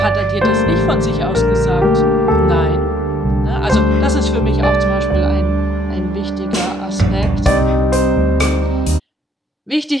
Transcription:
Already playing: G1 D3 G3 D4 G4 D5
0.41 G3 A3 A#3 C5
0.66 A1
1.35 A#1 A#4
1.82 G3 A3 A#3 G4
2.28 D2 A4
3.24 C2
3.69 D2 G3 A3 D4 C5
4.41 C2
4.63 D5
5.10 D2 D5
6.53 snare
6.99 A#1, mid tom
7.23 floor tom
7.46 C2 G3 C4 D#4 D5, kick, closed hi-hat
7.92 C5, closed hi-hat
8.16 D2
8.40 cross-stick, closed hi-hat
8.86 D#2, closed hi-hat

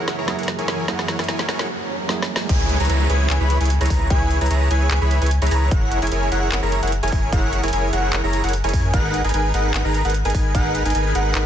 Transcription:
Already playing: F#2 E3 F#3 A#3 E4 G#4 A#4, riser
0.08 E4 G#4 A#4 C#5 F#5, snare, closed hi-hat
0.18 E4 G#4 A#4 C#5 A#5
0.26 F#3 A#3 E4 G#4, snare, closed hi-hat
0.39 E4 G#4 A#4 C#5 F#5, closed hi-hat
0.43 closed hi-hat
0.48 snare, closed hi-hat
0.59 E4 G#4 A#4 C#5 G#5, closed hi-hat
0.68 E4 G#4 A#4 C#5 G#5, snare, closed hi-hat
0.87 F#3 A#3 E4 G#4 A#4 C#5 F#5, snare, closed hi-hat
0.99 snare
1.08 snare, closed hi-hat
1.19 E4 G#4 A#4 C#5 G#5, snare, closed hi-hat
1.24 closed hi-hat
1.29 E4 G#4 A#4 C#5 G#5, snare, closed hi-hat
1.39 snare
1.49 E4 G#4 A#4 C#5 F#5, snare, closed hi-hat
1.59 snare
1.69 swell
2.08 F#3 A#3 E4 G#4, snare
2.22 snare
2.36 snare
2.49 C#2 E4 G#4 B4 C#5 G#5, kick, closed hi-hat, crash, downlifter
2.69 closed hi-hat
2.80 C#2 E4 G#4 B4 C#5 A#5, closed hi-hat
2.85 closed hi-hat
2.90 C#2 E4 G#4 B4 C#5 A#5, closed hi-hat
3.10 C#2 E4 G#4 B4 C#5 G#5, closed hi-hat
3.30 C#2 E4 G#4 B4 C#5 G#5, clap, closed hi-hat
3.40 C#2 E4 G#4 B4 C#5 B5
3.50 closed hi-hat
3.61 C#2 E4 G#4 B4 C#5 G#5, closed hi-hat
3.65 closed hi-hat
3.70 closed hi-hat
3.81 C#2 E4 G#4 B4 C#5 A#5, closed hi-hat
3.86 closed hi-hat
3.90 C#2 E4 G#4 B4 C#5 A#5, kick, open hi-hat
4.10 C#2 E4 G#4 B4 C#5 G#5, kick, closed hi-hat
4.31 closed hi-hat
4.41 C#2 E4 G#4 B4 C#5 A#5, closed hi-hat
4.46 closed hi-hat
4.51 C#2 E4 G#4 B4 C#5 A#5, closed hi-hat
4.71 C#2 E4 G#4 B4 C#5 G#5, closed hi-hat
4.91 C#2 E4 G#4 B4 C#5 G#5, clap, closed hi-hat
5.02 C#2 E4 G#4 B4 C#5 B5
5.11 closed hi-hat
5.22 C#2 E4 G#4 B4 C#5 G#5, closed hi-hat
5.26 closed hi-hat
5.31 closed hi-hat
5.42 C#2 E4 G#4 B4 C#5 A#5, closed hi-hat
5.47 closed hi-hat
5.51 C#2 E4 G#4 B4 C#5 A#5, open hi-hat
5.71 F#1 F#5, kick, closed hi-hat
5.92 closed hi-hat
6.02 F#1 E4 G#4 A#4 C#5 G#5, closed hi-hat
6.07 closed hi-hat
6.12 F#1 E4 G#4 A#4 C#5 G#5, closed hi-hat
6.32 F#1 E4 G#4 A#4 C#5 F#5, closed hi-hat
6.52 F#1 E4 G#4 A#4 C#5 F#5, clap, closed hi-hat
6.63 F#1 E4 G#4 A#4 C#5 A#5
6.72 closed hi-hat
6.83 F#1 E4 G#4 A#4 C#5 F#5, closed hi-hat
6.88 closed hi-hat
6.92 closed hi-hat
7.03 F#1 E4 G#4 A#4 C#5 G#5, closed hi-hat
7.08 closed hi-hat
7.12 F#1 E4 G#4 A#4 C#5 G#5, kick, open hi-hat
7.32 F#1 E4 G#4 A#4 C#5 F#5, kick, closed hi-hat
7.53 closed hi-hat
7.63 F#1 E4 G#4 A#4 C#5 G#5, closed hi-hat
7.68 closed hi-hat
7.73 F#1 E4 G#4 A#4 C#5 G#5, closed hi-hat
7.93 F#1 E4 G#4 A#4 C#5 F#5, closed hi-hat
8.13 F#1 E4 G#4 A#4 C#5 F#5, clap, closed hi-hat
8.24 F#1 E4 G#4 A#4 C#5 A#5
8.33 closed hi-hat
8.44 F#1 E4 G#4 A#4 C#5 F#5, closed hi-hat
8.49 closed hi-hat
8.53 closed hi-hat
8.64 F#1 E4 G#4 A#4 C#5 G#5, closed hi-hat
8.69 closed hi-hat
8.73 F#2 E4 G#4 A#4 C#5 G#5, kick, open hi-hat
8.94 G#1 D#4 G#4 A#4 B4 F#5, kick, closed hi-hat
9.14 closed hi-hat
9.24 G#1 D#4 G#4 A#4 B4 G#5, closed hi-hat
9.29 closed hi-hat
9.34 G#1 D#4 G#4 A#4 B4 G#5, closed hi-hat
9.54 G#1 D#4 G#4 A#4 B4 F#5, closed hi-hat
9.74 G#1 D#4 G#4 A#4 B4 F#5, clap, closed hi-hat
9.85 G#1 D#4 G#4 A#4 B4 A#5
9.94 closed hi-hat
10.05 G#1 D#4 G#4 A#4 B4 F#5, closed hi-hat
10.10 closed hi-hat
10.14 closed hi-hat
10.25 G#1 D#4 G#4 A#4 B4 G#5, closed hi-hat
10.30 closed hi-hat
10.35 G#1 D#4, kick, open hi-hat
10.55 G#1 D#4 G#4 A#4 B4 F#5, kick, closed hi-hat
10.75 closed hi-hat
10.85 G#1 D#4 G#4 A#4 B4 G#5, closed hi-hat
10.90 closed hi-hat
10.95 G#1 D#4 G#4 A#4 B4 G#5, closed hi-hat
11.15 G#1 D#4 G#4 A#4 B4 F#5, closed hi-hat
11.35 G#1 D#4 G#4 A#4 B4 F#5, clap, closed hi-hat

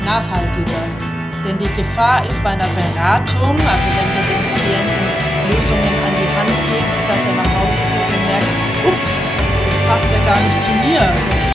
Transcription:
Already playing: A2 E3
0.02 A1 A3 C#4 A4, closed hi-hat
0.34 A1 E3 A3 C#4 A4, kick, closed hi-hat
0.67 A1 A3 C#4 A4, snare, closed hi-hat
1.00 E2 E3 A3 C#4 A4, closed hi-hat
1.31 E2 A3 C#4 A4, closed hi-hat
1.64 G1 G3 A3 D4 G4, kick, closed hi-hat
1.97 G1 A3 D4 G4, closed hi-hat
2.29 A1 G3 A3 D4 G4, kick, closed hi-hat
2.61 G1 A3 D4 G4, snare
2.79 snare
2.93 G1 G3 A3 D4 G4
3.12 mid tom
3.26 G1 A3 D4 G4, mid tom
3.44 floor tom
3.58 E1 E3 G3 B3 E4 G4 E5 G5, kick, crash
3.89 E1 G3 B3 E4, ride
4.23 E1 E3 G3 B3 E4, ride
4.54 E1 G3 B3 E4 E5, snare, ride
4.86 B1 E3 G3 B3 E4, ride
5.19 D2 G3 B3 E4, ride
5.44 C#5
5.51 D2 D3 A3 D4 F#4 D5, kick, ride
5.83 D2 A3 D4 F#4, ride
6.15 D2 D3 A3 D4 F#4, ride
6.48 D2 A3 D4 F#4 E5, snare, ride
6.79 A1 D3 A3 D4 F#4, ride
7.12 B2 A3 D4 F#4, ride
7.44 A1 A2 E3 A3 C#4 E4 C#5 F#5 A5, kick, ride
7.77 A1 A3 C#4 E4, ride
8.08 A1 E3 A3 C#4 E4 E5, ride
8.41 A1 A3 C#4 E4 C#5, snare, ride
8.73 E1 E3 A3 C#4 E4, ride
9.05 F#1 A3 C#4 E4 C#5, ride
9.36 G1 G3 A3 D4 G4 D5, kick, ride
9.40 G4 D5
9.68 G1 A3 D4 G4, ride
10.01 G1 G3 A3 D4 G4, kick, ride
10.34 G1 A3 D4 G4 G5, snare, ride
10.67 D2 G3 A3 D4 G4, ride
10.82 F#5
10.98 D2 A3 D4 G4, kick
11.15 snare
11.30 E1 E3 B3 E4 G4 E5 G5, kick, ride, crash

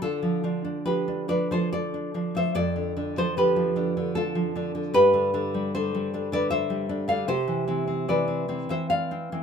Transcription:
0.02 D3 F4 A4
0.23 F3
0.44 F3 D4
0.65 D4
0.86 F3 G4 B4
1.08 D4
1.28 F3 D4 B4 D5
1.51 F3 A4 C5
1.73 A4 D5
1.94 D4
2.14 F3 D4
2.35 F3 C5 E5
2.55 F2 A4 D5
2.76 D3
2.97 D3 D4
3.17 F3 A4 C5
3.37 D3 G4 B4
3.56 F3
3.76 D3 D4
3.97 D3
4.15 F4 A4
4.35 F3
4.56 D3 D4
4.75 D3
4.94 G2 G4 B4
5.13 D3
5.34 D3 D4
5.54 G3
5.75 D3 A4 C5
5.95 G3
6.14 D3 D4
6.32 D3 B4 D5
6.50 C5 E5
6.70 G3
6.89 D3 D4
7.08 D3 D5 F5
7.28 C3 G4 C5
7.48 E3
7.68 E3 C4
7.87 C4
8.08 E3 B4 D5
8.28 C4
8.48 E3 C4
8.69 E3 C5 E5
8.90 D5 F5
9.11 C4
9.32 E3 C4

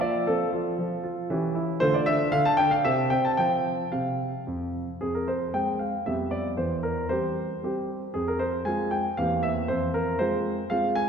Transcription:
Already playing: A#3
0.01 F4 D5
0.27 F3 C4 F4 A4
0.53 F4
0.78 F3
1.04 F4
1.30 E3 C#4 G4
1.55 E4
1.80 D3 A3 F4 C5
1.94 D5
2.06 D4 E5
2.32 D3 F5
2.45 A5
2.57 D4 G5
2.71 F5
2.84 C3 C4 G4 E5
3.10 C4 G5
3.25 A5
3.37 F3 C4 F4 G5
3.92 C3 F5
4.47 F2
5.01 F2 G#4
5.15 A#4
5.28 C5
5.54 G#3 C4 G5
5.79 F5
6.06 F2 G3 B3 G4 E5
6.31 D5
6.57 E2 C5
6.83 A#4
7.09 G3 C4 G4 C5
7.63 G3 C4 G4
8.14 F2 G#4
8.28 A#4
8.39 C5
8.65 G#3 C4 F4 G#5
8.91 G5
9.17 E2 A#3 C4 G4 F5
9.43 E5
9.68 F2 C5
9.94 A#4
10.19 G#3 C4 F4 C5
10.70 G#3 C4 F4 F5
10.95 G#5

